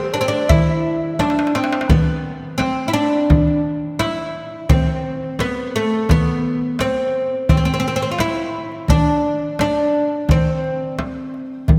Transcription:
Already playing: oud C4, harp G4 A4 C5
0.14 oud D4, harp D5, darbuka ka
0.21 oud C4
0.28 oud D4
0.33 darbuka ka
0.49 oud E4, harp E5, frame drum, darbuka dum
0.68 darbuka ka
1.14 harp E5
1.19 oud D4, harp D5, darbuka tek, frame drum
1.30 darbuka ka
1.39 darbuka tek
1.47 darbuka ka
1.55 oud C4, darbuka tek
1.64 darbuka ka
1.72 darbuka tek
1.81 darbuka ka
1.89 oud B3, darbuka dum, frame drum
2.58 oud C4, darbuka tek, frame drum
2.88 oud E4
2.93 oud D4
3.30 darbuka dum, frame drum
3.48 darbuka ka
3.99 oud E4, darbuka tek, frame drum
4.69 oud C4, frame drum, darbuka dum
5.39 oud B3, darbuka tek, frame drum
5.76 oud A3
5.92 darbuka ka
6.09 oud B3, darbuka dum, frame drum
6.27 darbuka ka
6.79 oud C4, darbuka tek, frame drum
7.49 oud C4, frame drum, darbuka dum
7.57 oud C4
7.65 oud C4
7.74 oud C4
7.80 oud C4
7.88 oud C4
7.96 oud C4
8.02 oud C4
8.12 oud F4
8.18 oud E4, darbuka tek, frame drum
8.72 darbuka ka
8.88 oud D4, darbuka dum, frame drum
9.06 darbuka ka
9.59 oud D4, darbuka tek, frame drum
10.29 oud C4, darbuka dum, frame drum
10.47 darbuka ka
10.64 darbuka ka
10.99 darbuka tek, frame drum
11.34 darbuka ka
11.68 darbuka dum, frame drum

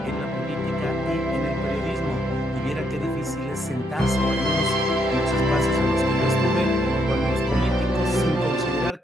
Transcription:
Already playing: grand piano G2 D3 A3 B3, bassoon F3
0.07 grand piano C2, double bass section C2, cello section C3, bassoon E3, french horn section E3, viola section G3 E4, violin section G3 C5 E5, oboe C5, flute E5
0.33 grand piano C4, violin section C4
0.57 grand piano G2, violin section E4
0.82 grand piano G3, violin section G4
1.07 viola section G3, violin section E4, grand piano E4
1.31 grand piano C4, violin section C4
1.56 grand piano G2, violin section G3
1.81 grand piano G3, violin section C4
2.05 grand piano G2, violin section E4
2.30 grand piano C4, violin section G4
2.53 grand piano G2, viola section F3, violin section E4
2.78 grand piano G3, violin section C4
3.02 viola section E3, violin section G3, grand piano E4
3.26 grand piano C4, violin section C4
3.51 grand piano G2, violin section E4
3.76 grand piano G3, violin section G4
3.98 double bass section C2, grand piano C2, cello section C3, timpani C3, bassoon E3, french horn section G3 E4, viola section G3 E4, violin section G4 C5 C6, oboe C5, flute E5
4.22 grand piano C4
4.44 grand piano G2, violin section E5
4.67 grand piano G3
4.88 viola section E3, grand piano E4
5.09 grand piano C4, flute C5, violin section A5
5.31 grand piano G2, flute D5, violin section B5
5.56 grand piano G3
5.75 grand piano G2, viola section A3, violin section E4 C5 A5, flute C5
5.99 grand piano C4
6.19 grand piano G2
6.42 grand piano G3
6.63 violin section E4, grand piano E4
6.86 grand piano C4
7.06 grand piano G2, flute B4, violin section G5
7.26 grand piano G3, flute C5, violin section A5
7.48 double bass section B1, grand piano B1, cello section B2, bassoon F3, viola section G3 D4, french horn section G3 F4, violin section G4 B5, flute D5, oboe D5
7.70 grand piano D4, flute B4, violin section G5
7.92 grand piano B2, flute C5, violin section A5
8.13 grand piano G3, flute B4, violin section G5
8.34 viola section D4, violin section F4 A5, grand piano F4, flute C5
8.58 grand piano D4
8.79 grand piano B2, violin section F4

